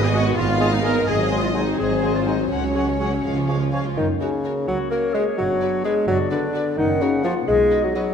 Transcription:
Already playing: tuba G#1, double bass section G#1, french horn section D#3 B3, violin section D#5
0.02 viola section G#3 D#4, clarinet G#4, cello section G#4, violin section B4
0.13 bassoon G#3, viola section B3 G#4, cello section F#4, clarinet F#4, cor anglais D#5, violin section D#5, flute G#5
0.25 viola section G#3 D#4, violin section B4
0.36 double bass section G#1, tuba G#1, viola section B3 G#4, cello section F4, clarinet F4, violin section D#5 F5
0.47 viola section G#3 D#4, violin section B4
0.59 bassoon G#3, viola section B3 G#4, cor anglais D#5, violin section D#5, flute G#5
0.71 viola section G#3 D#4, cello section D#4, clarinet D#4, violin section B4
0.82 bassoon G#3, viola section B3 G#4, cello section A#4, clarinet A#4, cor anglais D#5, violin section D#5, flute G#5
0.94 viola section G#3 D#4, violin section B4
1.06 double bass section G#1, tuba G#1, french horn section F#3 C4, viola section G#3 G#4, cello section G#4, clarinet G#4, violin section D#5
1.18 viola section F#3 F#4, violin section C5
1.29 bassoon F#3, viola section G#3 G#4, cor anglais C5, violin section D#5, flute G#5
1.42 viola section F#3 F#4, clarinet F4, cello section F4, violin section C5
1.54 bassoon F#3, viola section G#3 G#4, cello section D#4, clarinet D#4, cor anglais C5, violin section D#5, flute G#5
1.66 viola section F#3 F#4, violin section C5
1.77 double bass section G#1, tuba G#1, viola section G#3 G#4, cello section G#4, clarinet G#4, violin section C5 D#5
1.89 viola section F#3 F#4, violin section C5
2.02 bassoon F#3, viola section G#3 G#4, cor anglais C5, violin section D#5, flute G#5
2.14 viola section F#3 F#4, cello section F4, clarinet F4, violin section C5
2.26 bassoon F#3, viola section G#3 G#4, cello section D#4, clarinet D#4, cor anglais C5, violin section D#5, flute G#5
2.39 viola section F#3 F#4, violin section C5
2.50 double bass section C#2, tuba C#2, viola section G#3 G#4, cello section C#4, clarinet C#4, french horn section C#4, violin section C#5 F#5
2.63 viola section F#3 F#4, violin section C#5
2.75 bassoon F#3, viola section G#3 G#4, cor anglais C#5, violin section F#5, flute G#5
2.88 viola section F#3 F#4, violin section C#5
2.99 bassoon F#3, viola section G#3 G#4, cor anglais C#5, violin section F#5, flute G#5
3.12 viola section F#3 F#4, violin section C#5
3.24 tuba C#2, double bass section C#2, french horn section F3, viola section G#3 G#4, violin section F5
3.36 viola section F3 F4, violin section C#5
3.48 bassoon F3, viola section G#3 G#4, cor anglais C#5, violin section F5, flute G#5
3.60 viola section F3 F4, violin section C#5
3.72 bassoon F3, viola section G#3 G#4, cor anglais C#5, violin section F5, flute G#5
3.85 viola section F3 F4, violin section C#5
3.97 double bass section F#1, cello section F#2, bassoon D#3, french horn section A#3 C#4, clarinet D#4, marimba D#4
4.20 bassoon C#3, clarinet C#4, marimba C#4, viola section F#4, violin section A#4 C#5
4.44 viola section F#4, violin section A#4 C#5
4.67 cello section C#2, double bass section C#2, bassoon F#3, clarinet F#4, marimba F#4, flute C#5
4.90 bassoon A#3, viola section F#4, clarinet A#4, violin section A#4 C#5, marimba A#4
5.14 bassoon G#3, viola section F#4, clarinet G#4, marimba G#4, violin section A#4 C#5
5.38 double bass section F#1, cello section F#2, bassoon F#3, french horn section B3 D4, clarinet F#4, marimba F#4
5.61 viola section F#4, violin section B4 D5
5.84 bassoon G#3, viola section F#4, clarinet G#4, marimba G#4, violin section B4 D5
6.07 double bass section F#1, cello section F#2, bassoon F#3, clarinet F#4, marimba F#4, flute D5
6.31 bassoon D3, clarinet D4, marimba D4, viola section F#4, violin section B4 D5
6.54 viola section F#4, violin section B4 D5
6.77 double bass section F#1, cello section F#2, bassoon D#3, french horn section A#3 C#4, clarinet D#4, marimba D#4, flute F#5
7.00 bassoon C#3, clarinet C#4, marimba C#4, viola section F#4, violin section A#4 C#5
7.24 bassoon F3, clarinet F4, marimba F4, viola section F#4, violin section A#4 C#5
7.47 double bass section B1, cello section B2, bassoon G#3, french horn section B3 D#4, marimba G#4, clarinet G#4, flute D#5
7.71 viola section F#4, violin section B4 D#5
7.83 bassoon F#3, clarinet F#4, marimba F#4
7.95 bassoon F#3, marimba F#4, clarinet F#4, viola section F#4, violin section B4 D#5

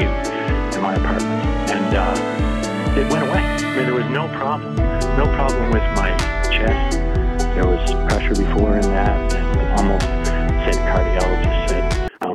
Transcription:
Already playing: ambient pad A2 A3 E4 E5, upright piano A4 D5, riser
0.00 cello C#4, upright piano D4, synth arpeggio sound D4, kick
0.25 synth arpeggio sound E4, upright piano A4, shaker
0.48 cello B3, upright piano D4, synth arpeggio sound A4, kick
0.72 cello G3, synth arpeggio sound D4, upright piano D5, ambient pad E5, shaker
0.96 cello A3, synth arpeggio sound D4, upright piano D4, kick
1.19 synth arpeggio sound E4, upright piano A4, shaker
1.43 cello C#4, upright piano D4, synth arpeggio sound D4, kick
1.52 ambient pad D3
1.67 synth arpeggio sound E4, upright piano A4, shaker
1.91 cello B3, synth arpeggio sound D4, upright piano D4, kick
2.15 synth arpeggio sound E4, upright piano A4, shaker
2.39 cello A3, synth arpeggio sound D4, upright piano D4, kick
2.63 cello G3, synth arpeggio sound E4, upright piano A4, shaker
2.80 cello B3
2.86 cello A3, synth arpeggio sound D4, upright piano D4, kick
3.10 synth arpeggio sound D4, upright piano D4, shaker
3.34 synth arpeggio sound D4, upright piano D4, cello D4, kick
3.58 synth arpeggio sound D4, upright piano D4, shaker
4.77 sub bass E1, ambient pad E3 B3, cello B3, synth arpeggio sound E4, upright piano E4, kick, impact
4.86 ambient pad F#5
5.01 synth arpeggio sound F#4, upright piano G4, ambient pad G4, shaker
5.25 upright piano E4, synth arpeggio sound G4, kick
5.49 synth arpeggio sound E4, upright piano B4, shaker
5.65 cello F#4
5.73 cello E4, synth arpeggio sound F#4, kick
5.96 synth arpeggio sound G4, upright piano G4, shaker
6.20 cello D4, synth arpeggio sound E4, upright piano E5, kick, clap
6.44 upright piano E4, synth arpeggio sound F#4, shaker
6.68 cello C#4, synth arpeggio sound G4, upright piano G4, kick
6.91 cello B3, upright piano E4, synth arpeggio sound E4, shaker
7.15 synth arpeggio sound F#4, kick
7.39 synth arpeggio sound G4, upright piano F#5, shaker
7.63 synth arpeggio sound E4, upright piano E4, kick
7.87 synth arpeggio sound F#4, upright piano G4, shaker
8.11 upright piano E4, synth arpeggio sound G4, kick, clap
8.35 synth arpeggio sound E4, shaker
8.58 cello A3, upright piano E4, synth arpeggio sound F#4, kick
8.82 cello B3, upright piano G4, synth arpeggio sound G4, shaker
9.06 upright piano E4, synth arpeggio sound E4, kick
9.30 synth arpeggio sound F#4, ambient pad A4, upright piano B4, shaker
9.54 cello C#4, synth arpeggio sound G4, kick
9.78 synth arpeggio sound E4, upright piano G4, shaker
10.01 cello B3, synth arpeggio sound F#4, upright piano E5, kick, clap
10.25 upright piano E4, synth arpeggio sound G4, shaker
10.49 synth arpeggio sound E4, cello E4, upright piano G4, kick
10.73 upright piano E4, synth arpeggio sound F#4, shaker
10.97 synth arpeggio sound G4, kick
11.20 cello D4, synth arpeggio sound E4, upright piano F#5, shaker
11.44 upright piano E4, cello E4, synth arpeggio sound F#4, kick
11.68 upright piano F#4, synth arpeggio sound G4, shaker
11.92 upright piano E4, synth arpeggio sound E4, cello F#4, kick, clap

